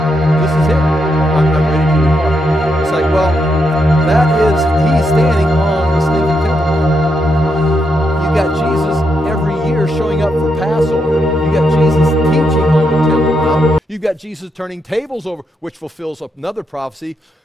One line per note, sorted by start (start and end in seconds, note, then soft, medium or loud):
0.00 8.62 D#2 medium
0.00 8.62 D#3 medium
0.00 8.66 F5 medium
8.62 13.78 D#2 medium
8.62 13.78 D#3 medium
8.62 13.78 A#4 medium
10.22 13.78 A#3 medium
10.95 13.78 D#4 medium